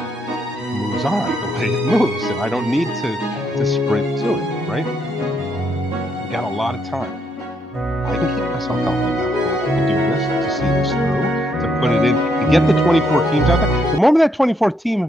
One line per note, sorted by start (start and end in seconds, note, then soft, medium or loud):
0.00 1.38 B2 soft
0.00 1.51 A#3 soft
0.00 1.47 D#4 soft
0.00 1.55 F#4 soft
0.00 0.26 G#5 medium
0.27 0.36 B3 soft
0.27 0.36 D#4 soft
0.27 0.36 F#4 soft
0.27 0.35 A#4 soft
0.27 0.59 A#5 medium
0.58 0.85 B2 medium
0.58 1.54 B5 medium
0.91 0.99 B3 soft
0.91 1.00 D#4 soft
0.91 1.01 F#4 soft
0.91 1.01 A#4 soft
1.26 1.34 B3 soft
1.26 1.34 D#4 soft
1.26 1.35 F#4 soft
1.26 1.35 A#4 soft
1.39 3.46 B2 soft
1.44 3.39 G#3 soft
1.48 3.51 D#4 soft
1.52 1.82 B2 medium
1.52 3.48 G#4 soft
1.57 1.88 D#6 medium
1.88 1.96 G#3 soft
1.88 1.96 D#4 soft
1.88 1.97 G#4 soft
1.88 2.22 C#6 medium
2.21 2.30 G#3 soft
2.21 2.29 D#4 soft
2.21 2.30 G#4 soft
2.21 2.54 B5 medium
2.52 2.80 B2 medium
2.52 3.20 A#5 medium
2.86 2.94 G#3 soft
2.86 2.95 D#4 soft
2.86 2.95 G#4 soft
3.20 3.28 G#3 soft
3.20 3.28 D#4 soft
3.20 3.30 G#4 soft
3.20 3.37 G#5 medium
3.36 4.44 C#3 soft
3.36 4.03 C#5 medium
3.40 4.46 G#3 soft
3.45 4.49 F4 soft
3.49 3.80 C#3 medium
3.49 4.51 G#4 soft
3.86 3.94 G#3 soft
3.86 3.94 F4 soft
3.86 3.95 G#4 soft
3.86 3.95 C#5 soft
4.02 4.19 F5 medium
4.20 4.28 G#3 soft
4.20 4.28 F4 soft
4.20 4.30 G#4 soft
4.20 4.30 C#5 soft
4.20 4.51 G#5 medium
4.33 5.13 D#3 soft
4.38 5.15 F#3 soft
4.42 5.17 F#4 soft
4.47 4.78 D#3 medium
4.47 5.16 B4 soft
4.51 5.02 F#5 medium
4.85 4.93 B3 soft
4.85 4.93 F#4 soft
4.85 4.94 F#4 soft
4.85 4.94 B4 soft
5.02 5.48 C#3 soft
5.02 5.20 F5 medium
5.08 5.50 G#3 soft
5.12 5.46 C#4 soft
5.17 5.49 C#3 soft
5.17 5.28 B3 soft
5.17 5.28 C#4 soft
5.17 5.55 B4 soft
5.17 5.29 C#5 soft
5.17 5.38 D#5 medium
5.21 5.29 G#4 soft
5.37 7.67 F#2 soft
5.37 5.55 F5 medium
5.43 8.85 F#3 soft
5.47 7.71 C#4 soft
5.52 5.86 F#2 soft
5.52 7.74 A#4 soft
5.52 7.39 F#5 medium
5.92 6.00 A#3 soft
5.92 6.00 C#4 soft
5.92 6.00 F#4 soft
5.92 6.00 C#5 soft
6.30 6.38 A#3 soft
6.30 6.38 C#4 soft
6.30 6.38 F#4 soft
6.30 6.39 C#5 soft
6.65 6.95 F#2 soft
7.01 7.09 A#3 soft
7.01 7.09 C#4 soft
7.01 7.09 F#4 soft
7.01 7.10 C#5 soft
7.39 7.47 A#3 soft
7.39 7.47 C#4 soft
7.39 7.48 F#4 soft
7.39 7.48 C#5 soft
7.74 8.01 B1 soft
7.74 8.00 B2 soft
7.74 8.70 B2 soft
7.74 8.35 F#3 soft
7.74 8.35 B4 soft
7.74 8.35 D#5 soft
7.74 8.35 F#5 soft
7.90 8.22 B3 soft
8.06 8.37 C#4 medium
8.06 8.39 F#4 soft
8.06 8.15 B4 soft
8.06 8.37 C#5 medium
8.06 8.14 D#5 soft
8.23 8.54 B3 soft
8.38 8.69 F#3 soft
8.38 8.55 B3 soft
8.38 9.01 F#4 soft
8.38 8.55 B4 soft
8.38 8.69 B4 soft
8.38 8.47 B4 soft
8.38 8.69 D#5 soft
8.38 8.48 D#5 soft
8.38 8.70 F#5 soft
8.54 9.17 B3 soft
8.54 8.70 C#4 medium
8.54 8.70 C#5 soft
8.69 8.96 B1 soft
8.69 8.96 B2 soft
8.69 9.67 B2 soft
8.69 9.63 F#3 soft
8.69 9.17 D#4 medium
8.69 9.66 B4 soft
8.69 9.17 D#5 medium
8.69 9.64 D#5 soft
8.69 9.64 F#5 soft
8.86 10.74 F#3 soft
9.01 9.34 F#4 soft
9.01 9.09 B4 soft
9.01 9.10 D#5 soft
9.17 9.50 B3 soft
9.17 9.35 F#4 medium
9.17 9.24 F#5 medium
9.33 9.95 F#4 soft
9.33 9.50 G#4 medium
9.33 9.42 B4 soft
9.33 9.42 D#5 soft
9.33 9.50 G#5 medium
9.49 9.67 B3 soft
9.49 9.65 F#4 medium
9.49 9.66 F#5 medium
9.64 9.91 C#2 soft
9.64 10.58 C#3 soft
9.64 9.91 C#3 soft
9.64 10.27 F#3 soft
9.64 10.12 E4 medium
9.64 10.28 A#4 soft
9.64 10.27 C#5 soft
9.64 10.12 E5 medium
9.64 10.27 F#5 soft
9.80 10.11 A#3 soft
9.96 10.05 A#4 soft
9.96 10.04 F#5 soft
9.96 10.05 F#5 soft
10.12 10.43 A#3 soft
10.12 10.28 F#4 medium
10.12 10.28 F#5 medium
10.28 10.59 F#3 soft
10.28 10.44 E4 medium
10.28 10.89 F#4 soft
10.28 10.59 A#4 soft
10.28 10.37 A#4 soft
10.28 10.59 C#5 soft
10.28 10.44 E5 medium
10.28 10.37 F#5 soft
10.28 10.58 F#5 soft
10.28 10.38 F#5 soft
10.44 11.05 A#3 soft
10.44 10.59 D#4 medium
10.44 10.50 D#5 medium
10.58 10.85 C#2 medium
10.58 10.84 C#3 medium
10.58 11.53 C#3 soft
10.58 10.89 F#3 soft
10.58 10.90 C#4 medium
10.58 10.89 A#4 soft
10.58 10.89 C#5 medium
10.58 10.89 C#5 soft
10.58 10.89 F#5 soft
10.75 12.60 F#3 soft
10.89 11.51 F#3 soft
10.89 11.37 A#3 medium
10.89 11.21 F#4 soft
10.89 11.36 A#4 soft
10.89 10.98 A#4 soft
10.89 11.51 A#4 soft
10.89 11.55 C#5 soft
10.89 10.98 F#5 soft
10.89 11.51 F#5 soft
10.89 10.98 F#5 soft
11.07 11.37 A#3 soft
11.22 11.82 F#4 soft
11.22 11.30 A#4 soft
11.22 11.30 F#5 soft
11.38 11.53 A#3 soft
11.52 11.78 D#2 medium
11.52 11.77 D#3 medium
11.52 12.45 D#3 medium
11.52 12.14 F#3 soft
11.52 12.15 B4 medium
11.52 12.16 D#5 medium
11.52 12.15 F#5 soft
11.67 11.99 B3 soft
11.82 12.13 C#4 medium
11.82 12.15 F#4 soft
11.82 11.92 B4 soft
11.82 12.13 C#5 medium
11.82 11.91 D#5 soft
11.82 11.92 F#5 soft
12.00 12.31 B3 soft
12.15 12.45 F#3 medium
12.15 12.31 B3 medium
12.15 12.76 F#4 soft
12.15 12.23 B4 soft
12.15 12.45 B4 medium
12.15 12.31 B4 medium
12.15 12.24 D#5 soft
12.15 12.46 D#5 medium
12.15 12.24 F#5 soft
12.15 12.45 F#5 soft
12.31 12.92 B3 soft
12.31 12.46 C#4 medium
12.31 12.46 C#5 medium
12.45 12.71 D#2 medium
12.45 12.70 D#3 medium
12.45 13.40 D#3 medium
12.45 13.37 F#3 medium
12.45 12.91 D#4 medium
12.45 13.36 B4 medium
12.45 12.92 D#5 medium
12.45 13.36 D#5 medium
12.45 13.37 F#5 medium
12.62 13.53 F#3 soft
12.75 13.08 F#4 soft
12.75 12.83 B4 soft
12.75 12.84 D#5 soft
12.75 12.85 F#5 medium
12.90 13.23 B3 soft
12.90 12.98 F#4 medium
12.90 13.08 F#5 medium
13.06 13.84 F#4 soft
13.06 13.22 A#4 medium
13.06 13.16 B4 medium
13.06 13.16 D#5 soft
13.06 13.17 F#5 soft
13.06 13.23 A#5 medium
13.22 13.98 B3 soft
13.22 13.37 G#4 medium
13.22 13.37 G#5 medium
13.36 13.64 B1 medium
13.36 13.63 B2 medium
13.36 13.98 B2 medium
13.36 13.79 F#3 medium
13.36 13.85 F#4 medium
13.36 13.78 B4 medium
13.36 13.78 D#5 medium
13.36 13.84 F#5 medium
13.36 13.78 F#5 medium
13.54 13.98 F#3 soft
13.69 13.98 D#4 soft
13.69 13.78 B4 soft
13.69 13.78 D#5 soft
13.69 13.77 F#5 medium
13.83 13.98 F#4 soft
13.83 13.91 G#4 medium
13.83 13.98 G#5 medium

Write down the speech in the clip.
moves on the way it moves and i don't need to to sprint to it right we got a lot of time i can keep myself healthy enough to, to do this to see this through to put it in to get the 24 teams out there the moment that 24th team